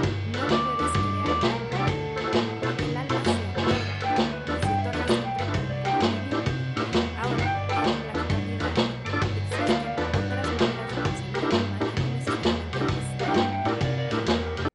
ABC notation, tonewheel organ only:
X:1
M:4/4
L:1/16
Q:"Swing" 1/4=131
K:Gmix
V:1 name="Tonewheel organ"
z2 [AB] [DFAB] z2 [DFAB] z3 [DFAB] z3 [AB] [DFAd] | z2 [Ac] [E^FAc] z2 [EFAc] z3 [EFAc] z3 [Ac] [EFAc] | z2 [AB] [DFAB] z2 [DFAB] z3 [DFAB] z3 [AB] [DFAB] | z2 [G_B] [DEGB] z2 [DEGc] z3 [DEGB] z3 [GB] [DEGB] |
z2 [AB] [DFAd] z2 [DFAB] z3 [DFAB] z3 [Ad] [DFAd] | z2 [AB] [DFAB] z2 [DFAB] z3 [DFAB] z3 [AB] [DFAB] | z2 [G_B] [DEGB] z2 [DEGB] z3 [DEGB] z3 [Gc] [DEGB] | z2 [G_B] [DEGB] z2 [DEGB] z3 [DEGB] z3 [GB] [DEGA] |]